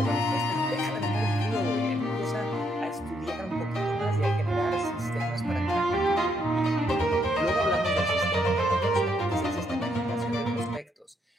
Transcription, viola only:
\new Staff \with { instrumentName = "Viola" } { \time 2/4 \key ees \major \tempo 4 = 124 d'8 d'8 ees'8 ees'8 | d'4 c'4 | ees'4 d'8 r8 | r4 ees'8 g'8 |
aes'8 g'8 f'8. ees'16 | r4 d'8 f'8 | g'8 f'8 ees'8. d'16 | \key bes \major g'16 bes'8 c''16 ees''4 |
d''4 bes'8 c''8 | bes'16 g'8 f'16 ees'16 d'8 c'16 | bes4. r8 | }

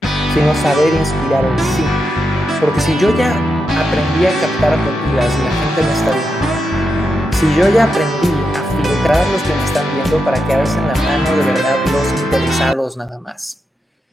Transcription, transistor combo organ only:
<<
  \new Staff \with { instrumentName = "Transistor combo organ" } { \time 6/8 \key g \lydian \tempo 4. = 66 << { b''2.~ | b''2. | a''2.~ | a''2. |
b''2. | a''2. | c'''2. | } \\ { <b' d''>2.~ | <b' d''>2. | <cis'' e''>2.~ | <cis'' e''>2. |
<b' d''>2.~ | <b' d''>2. | <c'' e''>2. | } >> }
  \new Staff \with { instrumentName = "Transistor combo organ" } { \clef bass \time 6/8 \key g \lydian g2.~ | g2.~ | g2.~ | g2. |
g2.~ | g2.~ | g2. | }
>>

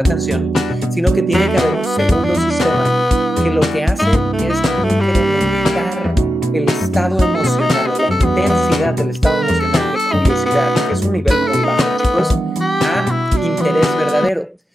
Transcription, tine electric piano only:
\new Staff \with { instrumentName = "Tine electric piano" } { \time 4/4 \key e \dorian \tempo 4 = 118 <g b d' fis'>2 <g b d' fis'>2 | <g b d' e'>2 <g b d' e'>2 | <g bes d' e'>2 <g bes d' g'>2 | <a cis' dis' fis'>2 <a cis' dis' fis'>2 |
<g b d' fis'>2 <g b d' a'>2 | <a cis' dis' fis'>2 <a cis' dis' a'>2 | <g b d' fis''>2 <g b d' fis'>2 | }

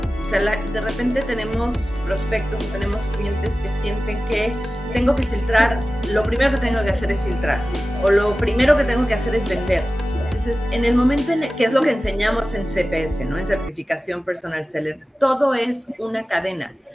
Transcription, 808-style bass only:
\new Staff \with { instrumentName = "808-style bass" } { \clef bass \time 4/4 \key g \lydian \tempo 4 = 140 d,,2.~ d,,8 d,,8 | g,,2~ g,,8 g,,4 d,8 | g,,2~ g,,8 fis,,4 g,,8 | a,,2~ a,,8 a,,4 b,,8 |
a,,2.~ a,,8 a,,8 | g,,2~ g,,8 g,,4 d,8 | g,,2 r2 | d,,2~ d,,8 d,,4 e,,8 | }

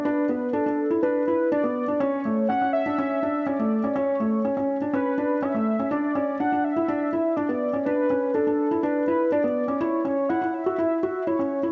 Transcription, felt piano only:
\new Staff \with { instrumentName = "Felt piano" } { \time 4/4 \key a \mixolydian \tempo 4 = 123 d'8 b8 d'16 d'8 e'16 d'8 e'8 d'16 b8 d'16 | cis'8 a8 cis'16 cis'8 d'16 cis'8 d'8 cis'16 a8 cis'16 | cis'8 a8 cis'16 cis'8 d'16 cis'8 d'8 cis'16 a8 cis'16 | d'8 cis'8 d'16 d'8 e'16 d'8 e'8 d'16 b8 cis'16 |
d'8 cis'8 d'16 d'8 e'16 d'8 e'8 d'16 b8 cis'16 | e'8 cis'8 e'16 e'8 fis'16 e'8 fis'8 e'16 cis'8 e'16 | }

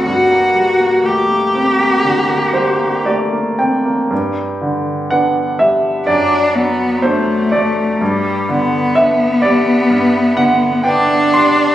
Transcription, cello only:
\new Staff \with { instrumentName = "Cello" } { \time 4/4 \key g \minor \tempo 4 = 62 fis'4 g'2 r4 | \key g \major r2 d'8 b8 a4 | g8 b2~ b8 d'4 | }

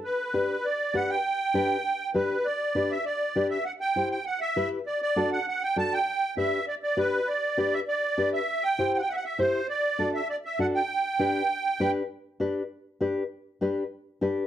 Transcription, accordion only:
\new Staff \with { instrumentName = "Accordion" } { \time 4/4 \key g \major \tempo 4 = 199 b'2 d''4 fis''8 g''8~ | g''2. b'4 | d''4. e''8 d''4. e''8 | fis''8 g''4 g''8 fis''8 e''4 r8 |
d''8 d''4 fis''8 fis''8 g''8 a''8 g''8~ | g''4 e''4 d''8 d''8 b'4 | d''4. e''8 d''4. e''8~ | e''8 g''4 g''32 fis''32 g''16 fis''32 e''32 fis''16 e''8 c''4 |
d''4. e''8 d''8 e''8 fis''8 g''8~ | g''2.~ g''8 r8 | r1 | r1 | }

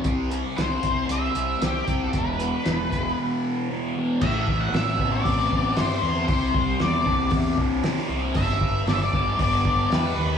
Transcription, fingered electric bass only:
\new Staff \with { instrumentName = "Fingered electric bass" } { \clef bass \time 4/4 \key a \minor \tempo 4 = 116 c,4 c,8 c,8 c,8 c,8 c,8 c,8 | e,,4 e,,8 e,,8 r2 | a,,4 a,,8 a,,8 a,,4 g,8 e,8 | c,8 c,8 e,8 c,8 e,8 c,8 c8 c,8 |
g,,4 g,,8 g,,8 g,,4 e,8 dis,8 | }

